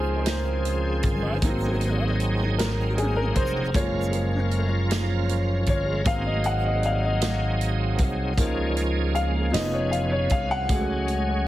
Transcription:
0.00 1.00 C#2 medium
0.00 1.39 C#3 medium
0.00 1.45 D#3 soft
0.00 1.38 F3 medium
0.00 1.44 F3 soft
0.00 1.38 C4 medium
0.00 1.43 C4 medium
0.00 0.28 G#4 medium
0.00 1.38 G#4 medium
0.00 1.44 A#4 medium
0.00 0.28 C5 medium
0.26 1.00 C5 medium
0.26 snare medium
0.26 closed hi-hat medium
0.65 closed hi-hat soft
1.03 1.39 G1 medium
1.03 kick medium
1.03 closed hi-hat soft
1.42 3.31 G#1 loud
1.42 2.54 F#3 soft
1.42 3.70 F#3 medium
1.42 2.54 A#3 soft
1.42 3.70 C4 medium
1.42 2.55 C4 medium
1.42 3.70 D#4 medium
1.42 3.70 G#4 medium
1.42 kick loud
1.42 closed hi-hat medium
1.81 closed hi-hat soft
2.20 closed hi-hat soft
2.58 2.98 A#4 medium
2.58 snare loud
2.58 closed hi-hat medium
2.98 3.15 G#4 medium
2.98 closed hi-hat soft
3.16 3.36 A#4 medium
3.35 3.71 F1 medium
3.35 3.75 C5 medium
3.35 kick medium
3.35 closed hi-hat soft
3.74 5.64 F#1 loud
3.74 4.86 F3 soft
3.74 6.02 F3 medium
3.74 4.87 G#3 soft
3.74 4.87 A#3 medium
3.74 6.02 C#4 medium
3.74 6.02 F4 medium
3.74 3.81 G#4 medium
3.74 4.48 C#5 medium
3.74 kick medium
3.74 closed hi-hat medium
3.81 6.05 A#4 medium
4.13 closed hi-hat soft
4.51 closed hi-hat soft
4.91 snare loud
4.91 closed hi-hat medium
5.29 closed hi-hat soft
5.66 6.03 G1 medium
5.66 6.08 C#5 medium
5.66 kick medium
5.66 closed hi-hat soft
6.04 7.95 G#1 loud
6.04 8.33 F#3 medium
6.04 8.34 F#3 soft
6.04 8.34 A#3 soft
6.04 8.33 C4 medium
6.04 8.34 C4 medium
6.04 8.33 D#4 medium
6.04 8.34 G#4 medium
6.04 6.26 F5 medium
6.04 kick loud
6.04 closed hi-hat medium
6.26 6.46 D#5 medium
6.44 6.63 F#5 medium
6.44 closed hi-hat soft
6.66 6.85 D#5 medium
6.83 7.03 F5 medium
6.83 closed hi-hat soft
7.05 8.16 D#5 medium
7.22 snare loud
7.22 closed hi-hat loud
7.61 closed hi-hat soft
7.98 8.35 C2 medium
7.98 kick medium
7.98 closed hi-hat soft
8.37 9.50 C#2 medium
8.37 8.89 F3 soft
8.37 9.51 F3 medium
8.37 9.54 A#3 medium
8.37 8.89 A#3 soft
8.37 9.52 C#4 medium
8.37 8.90 D#4 medium
8.37 9.52 G#4 medium
8.37 kick medium
8.37 closed hi-hat medium
8.77 closed hi-hat soft
9.15 9.24 F5 medium
9.15 closed hi-hat soft
9.51 10.27 F1 medium
9.51 10.04 F3 soft
9.51 10.69 F3 soft
9.51 10.04 B3 soft
9.51 10.69 B3 soft
9.51 10.68 C#4 soft
9.51 10.05 D#4 medium
9.51 10.69 G#4 medium
9.51 9.73 D#5 medium
9.51 snare loud
9.51 closed hi-hat loud
9.73 9.93 C#5 medium
9.91 10.10 F5 medium
9.91 closed hi-hat soft
10.12 10.30 C#5 medium
10.30 10.66 C2 medium
10.30 10.49 F5 medium
10.30 kick medium
10.30 closed hi-hat soft
10.51 11.47 F#5 loud
10.69 11.47 C#2 loud
10.69 11.47 F#3 medium
10.69 11.47 G#3 medium
10.69 10.76 G#3 soft
10.69 11.47 A3 soft
10.69 11.47 C#4 medium
10.69 11.47 F#4 medium
10.69 11.47 G#4 medium
10.69 kick loud
10.69 closed hi-hat medium
11.08 closed hi-hat soft

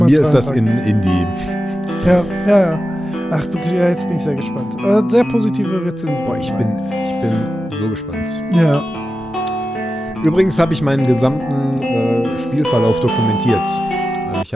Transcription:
0.24 2.71 E2 medium
0.66 1.47 G3 medium
1.07 2.66 F#4 soft
1.48 2.29 G3 medium
1.89 2.66 E3 medium
2.30 5.21 G3 medium
2.72 3.96 E2 medium
3.13 5.16 E3 medium
3.56 5.22 B3 soft
3.98 4.38 G2 medium
4.38 4.78 A2 medium
4.79 5.20 B2 medium
5.21 5.63 C3 medium
5.64 7.30 E3 medium
6.07 6.89 C4 medium
6.48 7.66 G2 medium
6.92 7.67 C4 medium
7.31 7.66 E3 medium
7.72 10.16 D3 medium
8.13 9.74 A3 medium
8.53 8.74 E4 medium
8.74 9.33 F#4 medium
8.95 10.15 A2 medium
9.34 10.11 F#4 medium
9.75 10.11 A3 medium
10.16 11.40 A2 medium
10.57 12.24 E3 medium
10.99 11.81 C4 soft
11.40 12.66 E2 medium
11.82 12.61 C4 medium
12.25 12.61 E3 medium
12.65 14.43 E2 medium
12.65 13.07 B4 loud
13.08 14.34 G3 medium
13.08 13.48 A4 medium
13.49 14.33 G4 medium
13.91 14.43 F#4 medium
14.34 14.43 G3 medium
14.34 14.43 E4 medium

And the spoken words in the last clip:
mir ist das in Indie. Ja, ja, ja. Ach, ja, jetzt bin ich sehr gespannt. Aber sehr positive Rezension. Boah, ich bin, ich bin so gespannt. Ja. Übrigens habe ich meinen gesamten äh, Spielverlauf dokumentiert. Also ich